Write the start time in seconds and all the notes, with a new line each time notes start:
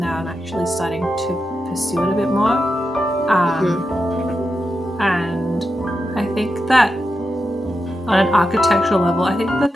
0.04 F2
0.28 C4
0.52 G4 A4 E5 A5
0.78 A4
1.02 G4 C5 G5 C6
1.27 D4
1.51 C4
1.75 A3
1.97 C3 D5 A5 D6
2.23 C4
2.46 G4 E5 B5 E6
2.72 A4
2.95 G4 D5 A5 D6
3.19 D4
3.44 C4
3.68 A3
3.89 F2 A4 E5 A5
4.15 B3
4.38 G4
4.61 A4
4.85 G4
5.08 D4
5.32 B3
5.56 A3
5.78 F2 A5 B5
5.84 D6 G6
6.03 B3
6.26 G4
6.50 A4
6.73 G4
6.96 D4
7.19 B3
7.42 A3
7.64 F2
7.89 C4
8.11 F4 C5 G5 C6
8.34 G4
8.57 F4 E5 B5 E6
8.80 D4
9.05 C4
9.27 A3
9.48 C3 F5 C6 F6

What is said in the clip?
now i'm actually starting to pursue it a bit more um, Mhm. and I think that on an architectural level, I think that